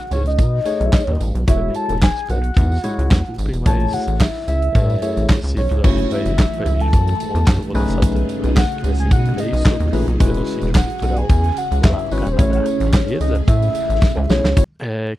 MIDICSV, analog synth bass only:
0, 0, Header, 1, 2, 480
1, 0, Start_track
1, 0, Tempo, 545455
1, 1300, Time_signature, 4, 2, 24, 8
1, 12887, End_track
2, 0, Start_track
2, 0, Title_t, "Analog synth bass"
2, 0, Program_c, 0, 38
2, 98, Note_on_c, 0, 37, 81
2, 339, Note_on_c, 0, 47, 97
2, 352, Note_off_c, 0, 37, 0
2, 526, Note_off_c, 0, 47, 0
2, 707, Note_on_c, 0, 35, 91
2, 795, Note_off_c, 0, 35, 0
2, 947, Note_on_c, 0, 39, 87
2, 1035, Note_off_c, 0, 39, 0
2, 1060, Note_on_c, 0, 33, 84
2, 1159, Note_off_c, 0, 33, 0
2, 1186, Note_on_c, 0, 35, 88
2, 1274, Note_off_c, 0, 35, 0
2, 1300, Note_on_c, 0, 28, 96
2, 1487, Note_off_c, 0, 28, 0
2, 1667, Note_on_c, 0, 28, 96
2, 1854, Note_off_c, 0, 28, 0
2, 2020, Note_on_c, 0, 35, 84
2, 2207, Note_off_c, 0, 35, 0
2, 2259, Note_on_c, 0, 40, 115
2, 2446, Note_off_c, 0, 40, 0
2, 2625, Note_on_c, 0, 37, 84
2, 2714, Note_off_c, 0, 37, 0
2, 2738, Note_on_c, 0, 40, 112
2, 2838, Note_off_c, 0, 40, 0
2, 2978, Note_on_c, 0, 32, 94
2, 3078, Note_off_c, 0, 32, 0
2, 3105, Note_on_c, 0, 28, 84
2, 3194, Note_off_c, 0, 28, 0
2, 3220, Note_on_c, 0, 33, 104
2, 3407, Note_off_c, 0, 33, 0
2, 3585, Note_on_c, 0, 33, 109
2, 3773, Note_off_c, 0, 33, 0
2, 3940, Note_on_c, 0, 37, 72
2, 4127, Note_off_c, 0, 37, 0
2, 4180, Note_on_c, 0, 45, 108
2, 4367, Note_off_c, 0, 45, 0
2, 4548, Note_on_c, 0, 33, 90
2, 4635, Note_off_c, 0, 33, 0
2, 4785, Note_on_c, 0, 37, 92
2, 4874, Note_off_c, 0, 37, 0
2, 4898, Note_on_c, 0, 35, 91
2, 4998, Note_off_c, 0, 35, 0
2, 5024, Note_on_c, 0, 37, 96
2, 5113, Note_off_c, 0, 37, 0
2, 5141, Note_on_c, 0, 30, 102
2, 5327, Note_off_c, 0, 30, 0
2, 5502, Note_on_c, 0, 30, 106
2, 5691, Note_off_c, 0, 30, 0
2, 5857, Note_on_c, 0, 37, 94
2, 6098, Note_on_c, 0, 42, 102
2, 6111, Note_off_c, 0, 37, 0
2, 6286, Note_off_c, 0, 42, 0
2, 6463, Note_on_c, 0, 40, 89
2, 6553, Note_off_c, 0, 40, 0
2, 6576, Note_on_c, 0, 42, 111
2, 6677, Note_off_c, 0, 42, 0
2, 6816, Note_on_c, 0, 35, 107
2, 6916, Note_off_c, 0, 35, 0
2, 6943, Note_on_c, 0, 30, 84
2, 7060, Note_on_c, 0, 35, 111
2, 7073, Note_off_c, 0, 30, 0
2, 7247, Note_off_c, 0, 35, 0
2, 7423, Note_on_c, 0, 35, 102
2, 7611, Note_off_c, 0, 35, 0
2, 7778, Note_on_c, 0, 37, 92
2, 8018, Note_on_c, 0, 47, 111
2, 8031, Note_off_c, 0, 37, 0
2, 8206, Note_off_c, 0, 47, 0
2, 8383, Note_on_c, 0, 35, 97
2, 8473, Note_off_c, 0, 35, 0
2, 8624, Note_on_c, 0, 39, 93
2, 8713, Note_off_c, 0, 39, 0
2, 8737, Note_on_c, 0, 33, 87
2, 8837, Note_off_c, 0, 33, 0
2, 8864, Note_on_c, 0, 35, 88
2, 8953, Note_off_c, 0, 35, 0
2, 8979, Note_on_c, 0, 28, 98
2, 9166, Note_off_c, 0, 28, 0
2, 9347, Note_on_c, 0, 28, 98
2, 9534, Note_off_c, 0, 28, 0
2, 9700, Note_on_c, 0, 35, 87
2, 9887, Note_off_c, 0, 35, 0
2, 9940, Note_on_c, 0, 40, 117
2, 10127, Note_off_c, 0, 40, 0
2, 10307, Note_on_c, 0, 37, 91
2, 10395, Note_off_c, 0, 37, 0
2, 10418, Note_on_c, 0, 40, 109
2, 10518, Note_off_c, 0, 40, 0
2, 10660, Note_on_c, 0, 32, 92
2, 10759, Note_off_c, 0, 32, 0
2, 10788, Note_on_c, 0, 28, 87
2, 10876, Note_off_c, 0, 28, 0
2, 10900, Note_on_c, 0, 33, 99
2, 11087, Note_off_c, 0, 33, 0
2, 11268, Note_on_c, 0, 33, 118
2, 11455, Note_off_c, 0, 33, 0
2, 11619, Note_on_c, 0, 37, 77
2, 11807, Note_off_c, 0, 37, 0
2, 11860, Note_on_c, 0, 45, 107
2, 12047, Note_off_c, 0, 45, 0
2, 12227, Note_on_c, 0, 33, 98
2, 12315, Note_off_c, 0, 33, 0
2, 12467, Note_on_c, 0, 37, 103
2, 12555, Note_off_c, 0, 37, 0
2, 12579, Note_on_c, 0, 35, 92
2, 12679, Note_off_c, 0, 35, 0
2, 12706, Note_on_c, 0, 37, 98
2, 12795, Note_off_c, 0, 37, 0
2, 12820, Note_on_c, 0, 30, 102
2, 12887, Note_off_c, 0, 30, 0
2, 12887, End_track
0, 0, End_of_file